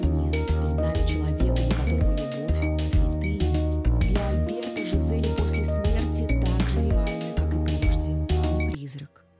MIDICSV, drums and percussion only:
0, 0, Header, 1, 2, 480
1, 0, Start_track
1, 0, Tempo, 612245
1, 376, Time_signature, 4, 2, 24, 8
1, 6858, End_track
2, 0, Start_track
2, 0, Title_t, "Drums"
2, 24, Note_on_c, 9, 82, 36
2, 102, Note_off_c, 9, 82, 0
2, 260, Note_on_c, 9, 46, 54
2, 260, Note_on_c, 9, 75, 76
2, 264, Note_on_c, 9, 82, 65
2, 339, Note_off_c, 9, 46, 0
2, 339, Note_off_c, 9, 75, 0
2, 342, Note_off_c, 9, 82, 0
2, 373, Note_on_c, 9, 46, 43
2, 377, Note_on_c, 9, 82, 61
2, 452, Note_off_c, 9, 46, 0
2, 455, Note_off_c, 9, 82, 0
2, 506, Note_on_c, 9, 82, 32
2, 584, Note_off_c, 9, 82, 0
2, 743, Note_on_c, 9, 36, 61
2, 743, Note_on_c, 9, 46, 53
2, 747, Note_on_c, 9, 82, 69
2, 821, Note_off_c, 9, 36, 0
2, 822, Note_off_c, 9, 46, 0
2, 825, Note_off_c, 9, 82, 0
2, 855, Note_on_c, 9, 46, 40
2, 855, Note_on_c, 9, 75, 67
2, 858, Note_on_c, 9, 82, 54
2, 934, Note_off_c, 9, 46, 0
2, 934, Note_off_c, 9, 75, 0
2, 937, Note_off_c, 9, 82, 0
2, 985, Note_on_c, 9, 82, 34
2, 1064, Note_off_c, 9, 82, 0
2, 1226, Note_on_c, 9, 46, 56
2, 1229, Note_on_c, 9, 82, 75
2, 1304, Note_off_c, 9, 46, 0
2, 1307, Note_off_c, 9, 82, 0
2, 1338, Note_on_c, 9, 38, 75
2, 1338, Note_on_c, 9, 46, 40
2, 1341, Note_on_c, 9, 82, 56
2, 1417, Note_off_c, 9, 38, 0
2, 1417, Note_off_c, 9, 46, 0
2, 1420, Note_off_c, 9, 82, 0
2, 1466, Note_on_c, 9, 75, 76
2, 1469, Note_on_c, 9, 82, 35
2, 1544, Note_off_c, 9, 75, 0
2, 1547, Note_off_c, 9, 82, 0
2, 1575, Note_on_c, 9, 36, 102
2, 1654, Note_off_c, 9, 36, 0
2, 1705, Note_on_c, 9, 46, 56
2, 1708, Note_on_c, 9, 82, 74
2, 1784, Note_off_c, 9, 46, 0
2, 1787, Note_off_c, 9, 82, 0
2, 1816, Note_on_c, 9, 46, 41
2, 1819, Note_on_c, 9, 82, 59
2, 1894, Note_off_c, 9, 46, 0
2, 1897, Note_off_c, 9, 82, 0
2, 1948, Note_on_c, 9, 82, 36
2, 2026, Note_off_c, 9, 82, 0
2, 2055, Note_on_c, 9, 75, 80
2, 2133, Note_off_c, 9, 75, 0
2, 2184, Note_on_c, 9, 46, 54
2, 2187, Note_on_c, 9, 82, 70
2, 2263, Note_off_c, 9, 46, 0
2, 2266, Note_off_c, 9, 82, 0
2, 2296, Note_on_c, 9, 46, 41
2, 2297, Note_on_c, 9, 36, 116
2, 2300, Note_on_c, 9, 82, 55
2, 2375, Note_off_c, 9, 36, 0
2, 2375, Note_off_c, 9, 46, 0
2, 2378, Note_off_c, 9, 82, 0
2, 2430, Note_on_c, 9, 82, 33
2, 2509, Note_off_c, 9, 82, 0
2, 2538, Note_on_c, 9, 75, 77
2, 2617, Note_off_c, 9, 75, 0
2, 2667, Note_on_c, 9, 46, 54
2, 2670, Note_on_c, 9, 82, 70
2, 2745, Note_off_c, 9, 46, 0
2, 2749, Note_off_c, 9, 82, 0
2, 2778, Note_on_c, 9, 46, 37
2, 2782, Note_on_c, 9, 82, 52
2, 2857, Note_off_c, 9, 46, 0
2, 2860, Note_off_c, 9, 82, 0
2, 2910, Note_on_c, 9, 82, 32
2, 2988, Note_off_c, 9, 82, 0
2, 3145, Note_on_c, 9, 36, 101
2, 3146, Note_on_c, 9, 46, 56
2, 3146, Note_on_c, 9, 75, 81
2, 3149, Note_on_c, 9, 82, 67
2, 3224, Note_off_c, 9, 36, 0
2, 3225, Note_off_c, 9, 46, 0
2, 3225, Note_off_c, 9, 75, 0
2, 3228, Note_off_c, 9, 82, 0
2, 3258, Note_on_c, 9, 38, 72
2, 3258, Note_on_c, 9, 46, 40
2, 3261, Note_on_c, 9, 82, 53
2, 3336, Note_off_c, 9, 38, 0
2, 3336, Note_off_c, 9, 46, 0
2, 3339, Note_off_c, 9, 82, 0
2, 3391, Note_on_c, 9, 82, 34
2, 3469, Note_off_c, 9, 82, 0
2, 3627, Note_on_c, 9, 46, 54
2, 3630, Note_on_c, 9, 82, 70
2, 3706, Note_off_c, 9, 46, 0
2, 3709, Note_off_c, 9, 82, 0
2, 3738, Note_on_c, 9, 46, 43
2, 3738, Note_on_c, 9, 75, 80
2, 3742, Note_on_c, 9, 82, 55
2, 3817, Note_off_c, 9, 46, 0
2, 3817, Note_off_c, 9, 75, 0
2, 3820, Note_off_c, 9, 82, 0
2, 3869, Note_on_c, 9, 82, 34
2, 3947, Note_off_c, 9, 82, 0
2, 4105, Note_on_c, 9, 46, 51
2, 4108, Note_on_c, 9, 82, 64
2, 4183, Note_off_c, 9, 46, 0
2, 4186, Note_off_c, 9, 82, 0
2, 4215, Note_on_c, 9, 46, 46
2, 4218, Note_on_c, 9, 82, 55
2, 4293, Note_off_c, 9, 46, 0
2, 4296, Note_off_c, 9, 82, 0
2, 4344, Note_on_c, 9, 75, 78
2, 4347, Note_on_c, 9, 82, 29
2, 4422, Note_off_c, 9, 75, 0
2, 4426, Note_off_c, 9, 82, 0
2, 4582, Note_on_c, 9, 36, 61
2, 4583, Note_on_c, 9, 46, 56
2, 4586, Note_on_c, 9, 82, 70
2, 4661, Note_off_c, 9, 36, 0
2, 4661, Note_off_c, 9, 46, 0
2, 4664, Note_off_c, 9, 82, 0
2, 4694, Note_on_c, 9, 46, 42
2, 4697, Note_on_c, 9, 82, 53
2, 4773, Note_off_c, 9, 46, 0
2, 4776, Note_off_c, 9, 82, 0
2, 4826, Note_on_c, 9, 82, 32
2, 4904, Note_off_c, 9, 82, 0
2, 4933, Note_on_c, 9, 75, 81
2, 5012, Note_off_c, 9, 75, 0
2, 5061, Note_on_c, 9, 46, 55
2, 5064, Note_on_c, 9, 82, 69
2, 5140, Note_off_c, 9, 46, 0
2, 5143, Note_off_c, 9, 82, 0
2, 5172, Note_on_c, 9, 38, 73
2, 5172, Note_on_c, 9, 46, 41
2, 5175, Note_on_c, 9, 82, 51
2, 5251, Note_off_c, 9, 38, 0
2, 5251, Note_off_c, 9, 46, 0
2, 5254, Note_off_c, 9, 82, 0
2, 5305, Note_on_c, 9, 82, 33
2, 5383, Note_off_c, 9, 82, 0
2, 5413, Note_on_c, 9, 36, 97
2, 5492, Note_off_c, 9, 36, 0
2, 5541, Note_on_c, 9, 46, 56
2, 5541, Note_on_c, 9, 75, 82
2, 5544, Note_on_c, 9, 82, 70
2, 5619, Note_off_c, 9, 46, 0
2, 5619, Note_off_c, 9, 75, 0
2, 5622, Note_off_c, 9, 82, 0
2, 5652, Note_on_c, 9, 46, 48
2, 5655, Note_on_c, 9, 82, 52
2, 5730, Note_off_c, 9, 46, 0
2, 5734, Note_off_c, 9, 82, 0
2, 5784, Note_on_c, 9, 82, 33
2, 5863, Note_off_c, 9, 82, 0
2, 6020, Note_on_c, 9, 46, 57
2, 6024, Note_on_c, 9, 82, 62
2, 6099, Note_off_c, 9, 46, 0
2, 6102, Note_off_c, 9, 82, 0
2, 6134, Note_on_c, 9, 46, 47
2, 6134, Note_on_c, 9, 75, 82
2, 6135, Note_on_c, 9, 36, 109
2, 6137, Note_on_c, 9, 82, 58
2, 6212, Note_off_c, 9, 46, 0
2, 6212, Note_off_c, 9, 75, 0
2, 6213, Note_off_c, 9, 36, 0
2, 6215, Note_off_c, 9, 82, 0
2, 6266, Note_on_c, 9, 82, 29
2, 6344, Note_off_c, 9, 82, 0
2, 6501, Note_on_c, 9, 46, 60
2, 6504, Note_on_c, 9, 82, 64
2, 6580, Note_off_c, 9, 46, 0
2, 6583, Note_off_c, 9, 82, 0
2, 6613, Note_on_c, 9, 46, 46
2, 6616, Note_on_c, 9, 82, 51
2, 6691, Note_off_c, 9, 46, 0
2, 6694, Note_off_c, 9, 82, 0
2, 6743, Note_on_c, 9, 75, 79
2, 6746, Note_on_c, 9, 82, 33
2, 6821, Note_off_c, 9, 75, 0
2, 6824, Note_off_c, 9, 82, 0
2, 6858, End_track
0, 0, End_of_file